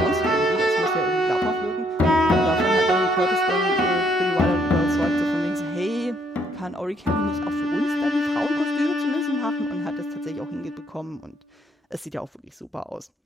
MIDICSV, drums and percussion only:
0, 0, Header, 1, 2, 480
1, 0, Start_track
1, 0, Tempo, 587659
1, 1631, Time_signature, 4, 2, 24, 8
1, 3084, Tempo, 634249
1, 4524, Tempo, 696056
1, 5484, Tempo, 727273
1, 9399, End_track
2, 0, Start_track
2, 0, Title_t, "Frame drum"
2, 200, Note_on_c, 9, 64, 71
2, 281, Note_off_c, 9, 64, 0
2, 1159, Note_on_c, 9, 64, 66
2, 1240, Note_off_c, 9, 64, 0
2, 1633, Note_on_c, 9, 64, 101
2, 1714, Note_off_c, 9, 64, 0
2, 1877, Note_on_c, 9, 64, 98
2, 1959, Note_off_c, 9, 64, 0
2, 2121, Note_on_c, 9, 64, 67
2, 2203, Note_off_c, 9, 64, 0
2, 3093, Note_on_c, 9, 64, 70
2, 3169, Note_off_c, 9, 64, 0
2, 3552, Note_on_c, 9, 64, 92
2, 3628, Note_off_c, 9, 64, 0
2, 3788, Note_on_c, 9, 64, 88
2, 3864, Note_off_c, 9, 64, 0
2, 4031, Note_on_c, 9, 64, 66
2, 4107, Note_off_c, 9, 64, 0
2, 4992, Note_on_c, 9, 64, 63
2, 5061, Note_off_c, 9, 64, 0
2, 5484, Note_on_c, 9, 64, 85
2, 5550, Note_off_c, 9, 64, 0
2, 9399, End_track
0, 0, End_of_file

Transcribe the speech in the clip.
sonst irgendwie. Es musste ja irgendwie glaubhaft wirken. Und daraufhin hat dann Curtis dann äh, Billy Wilder dann überzeugt, so von wegen so, hey, kann Ori Kelly nicht auch für uns dann die Frauenkostüme zumindest machen und hat es tatsächlich auch hingebekommen und es sieht ja auch wirklich super aus.